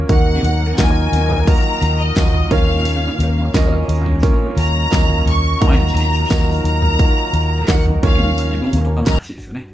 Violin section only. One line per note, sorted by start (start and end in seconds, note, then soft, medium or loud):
0.11 0.75 F#5 medium
0.80 1.48 G#5 medium
1.48 1.99 A#5 loud
2.01 2.52 D#5 medium
2.51 3.51 F5 medium
4.58 5.23 A#5 loud
5.28 5.62 C#6 loud
5.62 6.64 A#5 loud
6.65 7.65 A#5 loud
7.69 7.85 F#5 medium
8.04 8.69 F5 medium
9.09 9.19 A#5 loud